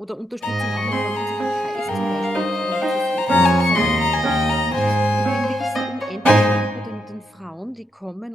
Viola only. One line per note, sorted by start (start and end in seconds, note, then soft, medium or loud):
0.93 1.01 C4 soft
1.40 1.48 C4 soft
2.35 2.43 D#4 soft
2.82 2.90 D#4 soft
3.30 3.38 C#4 medium
3.76 3.84 G#3 medium
4.24 4.32 C#4 soft
5.25 5.33 C4 soft
5.76 5.84 C4 soft
6.26 6.53 D#4 medium